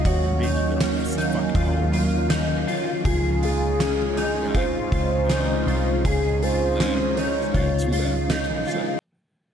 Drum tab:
HH |xxxxxxxx|xxxxxxxx|xxxxxxxx|
SD |--o---o-|--o---o-|--o---o-|
BD |o---o---|o---oo--|o---o---|